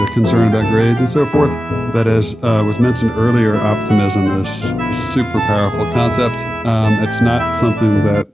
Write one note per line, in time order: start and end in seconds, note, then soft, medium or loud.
0.23 0.40 F2 medium
0.23 0.40 F3 medium
0.23 0.40 A3 medium
0.23 0.40 C4 medium
0.23 0.34 E4 medium
0.23 0.40 G4 medium
0.23 0.33 E5 medium
0.34 0.53 F4 medium
0.34 0.51 F5 medium
0.52 0.58 G4 medium
0.52 0.56 G5 medium
0.60 0.76 C2 medium
0.60 0.76 C3 medium
0.60 0.76 F3 soft
0.60 0.76 A3 soft
0.60 0.76 C4 soft
0.60 0.76 G4 medium
0.60 0.80 A4 medium
0.60 0.78 A5 medium
0.79 0.97 G4 medium
0.79 0.96 G5 medium
0.96 1.12 F2 medium
0.96 1.13 F3 medium
0.96 1.12 A3 soft
0.96 1.13 C4 soft
0.96 1.06 F4 medium
0.96 1.13 G4 medium
0.96 1.05 F5 medium
1.14 2.04 E4 medium
1.14 2.03 E5 medium
1.33 1.49 E2 medium
1.33 1.49 E3 medium
1.33 1.49 G#3 medium
1.33 1.49 B3 medium
1.33 1.49 G#4 medium
1.69 1.85 B1 medium
1.69 1.86 B2 medium
1.69 1.86 E3 soft
1.69 1.85 G#3 soft
1.69 1.86 B3 soft
1.69 1.86 G#4 medium
2.06 2.23 E2 medium
2.06 2.23 E3 medium
2.06 2.23 G#3 soft
2.06 2.23 B3 soft
2.06 2.23 G#4 medium
2.41 2.79 A1 medium
2.41 2.79 A2 medium
2.41 2.78 E3 soft
2.41 2.79 A3 soft
2.41 2.80 C4 soft
2.41 2.80 G4 medium
2.41 2.79 E5 medium
2.46 2.80 E4 medium
2.79 3.16 E1 soft
2.79 3.16 E2 soft
2.79 3.13 E3 soft
2.79 3.15 A3 soft
2.79 3.16 C4 soft
2.79 3.51 D4 medium
2.79 3.17 G4 soft
2.79 3.50 D5 medium
3.15 3.52 A1 soft
3.15 3.50 A2 soft
3.15 3.51 E3 soft
3.15 3.52 A3 soft
3.15 3.53 C4 soft
3.19 3.54 G4 soft
3.51 3.89 A1 medium
3.51 3.53 A2 medium
3.51 3.87 A2 medium
3.51 3.87 D3 soft
3.51 3.89 F#3 soft
3.51 3.89 A3 soft
3.51 3.88 E4 medium
3.51 3.91 E5 medium
3.56 3.90 F#4 medium
3.88 4.25 A1 soft
3.88 4.23 A2 soft
3.88 4.24 D3 soft
3.88 4.25 F#3 soft
3.88 4.26 A3 soft
3.88 4.24 F#4 medium
3.88 4.28 F#5 medium
4.25 4.62 A1 soft
4.25 4.61 A2 soft
4.25 4.60 D3 soft
4.25 4.62 F#3 soft
4.25 4.62 A3 soft
4.25 4.35 C4 medium
4.25 4.62 F#4 soft
4.25 4.34 C5 medium
4.44 4.53 D4 medium
4.44 4.53 D5 medium
4.61 4.98 B1 medium
4.61 4.98 B2 medium
4.61 4.96 D3 medium
4.61 4.97 F3 soft
4.61 4.98 B3 soft
4.61 4.70 F4 medium
4.61 4.99 F4 medium
4.61 4.70 F5 medium
4.78 5.14 E4 medium
4.78 5.14 E5 medium
4.97 5.34 F1 soft
4.97 5.34 F2 soft
4.97 5.32 D3 soft
4.97 5.33 F3 soft
4.97 5.35 B3 soft
5.18 5.36 F4 medium
5.18 5.35 F5 medium
5.34 5.71 B1 soft
5.34 5.71 B2 soft
5.34 5.70 D3 soft
5.34 5.70 F3 soft
5.34 5.71 B3 soft
5.34 5.72 F4 soft
5.34 5.54 A4 medium
5.34 5.54 A5 loud
5.56 5.90 G#4 medium
5.56 5.89 G#5 medium
5.71 6.07 E2 medium
5.71 6.06 E3 medium
5.71 6.07 G#3 soft
5.71 6.07 B3 soft
5.71 6.08 G#4 medium
5.92 6.62 E4 medium
5.92 6.61 E5 medium
6.07 6.45 B1 soft
6.07 6.44 B2 soft
6.07 6.43 E3 soft
6.07 6.44 G#3 soft
6.07 6.45 B3 soft
6.12 6.46 G#4 soft
6.46 6.82 E2 soft
6.46 6.79 E3 soft
6.46 6.81 G#3 soft
6.46 6.82 B3 soft
6.46 6.83 G#4 soft
6.81 7.19 A1 medium
6.81 7.18 A2 medium
6.81 7.17 E3 medium
6.81 7.18 A3 soft
6.81 7.19 C4 soft
6.81 7.19 A4 medium
6.81 7.01 A4 medium
6.81 7.03 A5 medium
7.04 7.38 G4 medium
7.04 7.41 G5 medium
7.19 7.56 E1 soft
7.19 7.56 E2 soft
7.19 7.55 E3 soft
7.19 7.56 A3 soft
7.19 7.56 C4 soft
7.23 7.57 A4 soft
7.39 7.74 E4 medium
7.39 7.77 E5 medium
7.56 7.93 A1 soft
7.56 7.93 A2 soft
7.56 7.92 E3 soft
7.56 7.92 A3 soft
7.56 7.93 C4 soft
7.56 7.94 A4 soft
7.77 8.10 D4 medium
7.77 8.11 D5 medium
7.93 8.22 D2 medium
7.93 8.22 D3 medium
7.93 8.22 F3 medium
7.93 8.22 A3 soft
7.93 8.22 D4 medium
7.97 8.22 A4 medium
8.14 8.22 F4 medium
8.14 8.22 F5 medium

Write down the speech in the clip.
the concern about grades and so forth. But as uh, was mentioned earlier, optimism is a super powerful concept. Um, it's not something that,